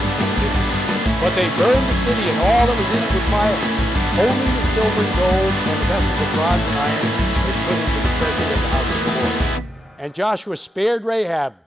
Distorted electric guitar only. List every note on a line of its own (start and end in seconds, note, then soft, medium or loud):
0.02 0.18 G2 medium
0.02 0.18 D3 medium
0.02 0.19 G3 medium
0.02 0.19 B3 medium
0.02 0.19 D4 medium
0.19 0.36 G2 medium
0.19 0.36 D3 medium
0.19 0.35 G3 medium
0.19 0.35 B3 medium
0.19 0.35 D4 loud
0.36 0.51 G2 loud
0.36 0.52 D3 loud
0.36 0.52 G3 loud
0.36 0.53 B3 loud
0.36 0.53 D4 loud
0.53 0.70 G2 medium
0.53 0.70 D3 loud
0.53 0.69 G3 medium
0.53 0.69 B3 medium
0.53 0.68 D4 medium
0.69 0.86 G2 medium
0.69 0.86 D3 medium
0.69 0.87 G3 medium
0.69 0.86 B3 medium
0.69 0.87 D4 loud
0.87 1.04 G2 loud
0.87 1.04 D3 loud
0.87 1.04 G3 loud
0.87 1.04 B3 loud
0.87 1.05 D4 loud
1.04 1.23 A2 loud
1.04 1.23 E3 loud
1.04 1.22 A3 loud
1.04 1.22 C#4 loud
1.04 1.22 E4 loud
1.22 1.38 A2 loud
1.22 1.39 E3 medium
1.22 1.39 A3 loud
1.22 1.39 C#4 loud
1.22 1.40 E4 loud
1.39 1.58 A2 medium
1.39 1.57 E3 medium
1.39 1.57 A3 medium
1.39 1.57 C#4 medium
1.39 1.56 E4 loud
1.56 1.73 A2 medium
1.56 1.73 E3 medium
1.56 1.74 A3 medium
1.56 1.74 C#4 medium
1.56 1.74 E4 medium
1.73 1.90 A2 loud
1.73 1.89 E3 loud
1.73 1.89 A3 loud
1.73 1.89 C#4 loud
1.73 1.88 E4 loud
1.89 2.06 A2 medium
1.89 2.06 E3 medium
1.89 2.07 A3 medium
1.89 2.07 C#4 medium
1.89 2.07 E4 loud
2.07 2.25 A2 medium
2.07 2.25 E3 medium
2.07 2.25 A3 medium
2.07 2.24 C#4 medium
2.07 2.24 E4 medium
2.25 2.40 A2 medium
2.25 2.40 E3 loud
2.25 2.40 A3 loud
2.25 2.41 C#4 medium
2.25 2.41 E4 loud
2.41 2.58 A2 medium
2.41 2.58 E3 medium
2.41 2.58 A3 medium
2.41 2.58 C#4 loud
2.41 2.57 E4 loud
2.58 2.74 A2 medium
2.58 2.75 E3 loud
2.58 2.75 A3 loud
2.58 2.75 C#4 loud
2.58 2.76 E4 loud
2.75 2.93 A2 medium
2.75 2.92 E3 medium
2.75 2.92 A3 medium
2.75 2.92 C#4 loud
2.75 2.91 E4 loud
2.92 3.08 A2 medium
2.92 3.08 E3 medium
2.92 3.09 A3 medium
2.92 3.09 C#4 medium
2.92 3.09 E4 medium
3.09 3.26 A2 loud
3.09 3.25 E3 loud
3.09 3.25 A3 loud
3.09 3.25 C#4 loud
3.09 3.24 E4 loud
3.26 3.41 A2 medium
3.26 3.42 E3 medium
3.26 3.43 A3 medium
3.26 3.43 C#4 medium
3.26 3.43 E4 medium
3.43 3.60 A2 medium
3.43 3.60 E3 medium
3.43 3.59 A3 medium
3.43 3.59 C#4 medium
3.43 3.59 E4 medium
3.60 3.76 A2 medium
3.60 3.77 E3 loud
3.60 3.78 A3 loud
3.60 3.78 C#4 loud
3.60 3.78 E4 loud
3.78 3.94 A2 medium
3.78 3.94 E3 medium
3.78 3.95 A3 loud
3.78 3.95 C#4 loud
3.78 3.95 E4 loud
3.94 4.13 G2 medium
3.94 4.12 D3 loud
3.94 4.13 G3 medium
3.94 4.12 B3 loud
3.94 4.12 D4 loud
4.12 4.28 G2 medium
4.12 4.28 D3 medium
4.12 4.29 G3 medium
4.12 4.30 B3 medium
4.12 4.30 D4 medium
4.29 4.46 G2 medium
4.29 4.46 D3 medium
4.29 4.45 G3 medium
4.29 4.45 B3 medium
4.29 4.45 D4 medium
4.46 4.62 G2 medium
4.46 4.63 D3 loud
4.46 4.63 G3 loud
4.46 4.64 B3 loud
4.46 4.64 D4 loud
4.64 4.81 G2 medium
4.64 4.81 D3 medium
4.64 4.80 G3 medium
4.64 4.80 B3 loud
4.64 4.80 D4 medium
4.81 4.97 G2 medium
4.81 4.97 D3 medium
4.81 4.97 G3 medium
4.81 4.98 B3 medium
4.81 4.98 D4 medium
4.98 5.15 G2 loud
4.98 5.14 D3 loud
4.98 5.14 G3 loud
4.98 5.14 B3 loud
4.98 5.14 D4 loud
5.15 5.30 G2 medium
5.15 5.30 D3 medium
5.15 5.31 G3 medium
5.15 5.31 B3 medium
5.15 5.31 D4 loud
5.31 5.49 G2 loud
5.31 5.48 D3 loud
5.31 5.48 G3 loud
5.31 5.47 B3 loud
5.31 5.47 D4 loud
5.49 5.64 G2 medium
5.49 5.65 D3 medium
5.49 5.65 G3 medium
5.49 5.65 B3 medium
5.49 5.65 D4 medium
5.65 5.82 G2 medium
5.65 5.82 D3 medium
5.65 5.81 G3 loud
5.65 5.81 B3 medium
5.65 5.80 D4 medium
5.82 5.97 G2 loud
5.82 5.97 D3 loud
5.82 5.98 G3 loud
5.82 5.98 B3 loud
5.82 5.99 D4 loud
5.99 6.16 G2 medium
5.99 6.16 D3 medium
5.99 6.15 G3 medium
5.99 6.15 B3 medium
5.99 6.14 D4 medium
6.15 6.31 G2 medium
6.15 6.32 D3 medium
6.15 6.32 G3 medium
6.15 6.32 B3 medium
6.15 6.32 D4 medium
6.32 6.49 G2 loud
6.32 6.49 D3 loud
6.32 6.50 G3 loud
6.32 6.50 B3 loud
6.32 6.50 D4 loud
6.49 6.67 A2 loud
6.49 6.68 E3 loud
6.49 6.67 A3 loud
6.49 6.66 C#4 loud
6.49 6.67 E4 loud
6.67 6.83 A2 medium
6.67 6.84 E3 medium
6.67 6.83 A3 loud
6.67 6.84 C#4 loud
6.67 6.84 E4 loud
6.84 7.01 A2 medium
6.84 7.01 E3 loud
6.84 7.00 A3 loud
6.84 7.00 C#4 medium
6.84 7.00 E4 loud
7.00 7.16 A2 medium
7.00 7.17 E3 medium
7.00 7.17 A3 medium
7.00 7.17 C#4 loud
7.00 7.18 E4 loud
7.17 7.35 A2 loud
7.17 7.36 E3 loud
7.17 7.35 A3 loud
7.17 7.34 C#4 loud
7.17 7.34 E4 loud
7.35 7.50 A2 medium
7.35 7.51 E3 medium
7.35 7.51 A3 medium
7.35 7.52 C#4 medium
7.35 7.52 E4 loud
7.51 7.69 A2 medium
7.51 7.69 E3 medium
7.51 7.68 A3 loud
7.51 7.67 C#4 medium
7.51 7.68 E4 medium
7.68 7.85 A2 loud
7.68 7.87 E3 loud
7.68 7.86 A3 loud
7.68 7.86 C#4 loud
7.68 7.87 E4 loud
7.86 8.03 A2 medium
7.86 8.03 E3 medium
7.86 8.03 A3 medium
7.86 8.03 C#4 medium
7.86 8.04 E4 loud
8.03 8.22 E3 loud
8.03 8.21 G#3 medium
8.03 8.21 B3 loud
8.03 8.20 E4 loud
8.21 8.36 E3 medium
8.21 8.37 G#3 medium
8.21 8.37 B3 medium
8.21 8.38 E4 medium
8.37 8.54 E3 medium
8.37 8.54 G#3 medium
8.37 8.54 B3 loud
8.37 8.53 E4 medium
8.54 8.70 E3 loud
8.54 8.70 G#3 loud
8.54 8.70 B3 loud
8.54 8.71 E4 loud
8.71 8.88 E3 medium
8.71 8.88 G#3 medium
8.71 8.88 B3 medium
8.71 8.87 E4 loud
8.89 9.04 E3 medium
8.89 9.04 G#3 medium
8.89 9.05 B3 medium
8.89 9.05 E4 loud
9.05 9.23 E3 loud
9.05 9.22 G#3 loud
9.05 9.22 B3 loud
9.05 9.21 E4 loud
9.22 9.39 E3 medium
9.22 9.39 G#3 medium
9.22 9.39 B3 medium
9.22 9.39 E4 medium
9.40 9.54 E3 medium
9.40 9.54 G#3 loud
9.40 9.54 B3 loud
9.40 9.55 E4 loud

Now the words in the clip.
the camp of Israel. But they burned the city and all that was in it with fire. Only the silver and gold and the vessels of bronze and iron they put into the treasury of the house of the Lord. And Joshua spared Rahab,